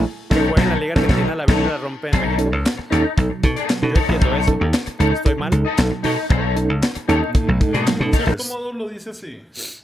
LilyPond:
<<
  \new Staff \with { instrumentName = "Clean electric guitar" } { \time 4/4 \key b \mixolydian \tempo 4 = 115 r8 <dis' a' cis''>8 <dis' a' cis''>8 r16 <dis' a' cis''>16 <dis' a' cis''>8 r16 <dis' a' cis''>8 r8. | <dis' a' cis''>8 r4 <dis' a' cis''>8 r8. <dis' a' dis''>8 r16 <dis' a' cis''>8 | <dis' a' cis''>8 r4 <dis' a' cis''>8 r8. <dis' a' dis''>8 r16 <dis' a' cis''>8 | <dis' a' cis''>8 r4 <dis' a' cis''>8 r8. <dis' a' dis''>8 r16 <dis' a' cis''>8 | }
  \new Staff \with { instrumentName = "Reed electric piano" } { \time 4/4 \key b \mixolydian r8 <cis' dis' a'>8 <b, fis>8 r16 <cis' dis' a'>16 <b, fis>8 r16 <cis' dis' a'>8 r8. | <b, fis>16 r16 <cis' dis' a'>16 r8. <cis' dis' a'>16 r16 <dis' a'>16 <b, fis>16 <dis' a'>16 r16 <b, fis>16 <cis' dis' a'>16 <dis' a'>16 r16 | <b, fis>16 r16 <cis' dis' a'>16 <dis' a'>16 r8 <cis' dis' a'>16 r16 <dis' a'>16 <b, fis>16 <dis' a'>16 r16 <dis' a'>16 <b, fis>16 <dis' a'>16 r16 | <b, fis>16 r16 <cis' dis' a'>16 <dis' a'>16 r8 <cis' dis' a'>16 r16 <dis' a'>16 <b, fis>16 <dis' a'>16 r16 <b, fis>16 <cis' dis' a'>16 <dis' a'>16 r16 | }
  \new Staff \with { instrumentName = "Slap bass" } { \clef bass \time 4/4 \key b \mixolydian r8 b,,8 b,,8 r16 b,,16 b,,8 r16 b,,8 r8. | b,,8. cis,16 r8 dis,16 r16 b,,16 r16 b,16 r8 b,16 r16 ais,,16 | b,,8. dis,16 r8 cis,16 r8. cis,16 r16 b,,16 r16 b,16 r16 | b,,8. cis,16 r8 dis,16 r8 b,,16 r16 b,16 r16 b,16 r16 ais,,16 | }
  \new DrumStaff \with { instrumentName = "Drums" } \drummode { \time 4/4 r8 <cymc bd sn>8 <bd sn>8. <bd sn>16 <bd sn>8. <cymc bd sn>16 r4 | <hh bd>8 hh8 <hc hh sn>8 hh8 <hh bd>8 <hh bd>16 hh16 <hc hh sn>8 <hho bd>8 | <hh bd>8 <hh bd>8 <hc hh sn>16 hh16 hh8 <hh bd>8 hh8 <hc hh sn>8 hho8 | <hh bd>8 hh8 <hc hh sn>16 hh16 hh8 <hh bd>8 <hh bd>16 hh16 <hc hh sn>8 <hho bd>8 | }
>>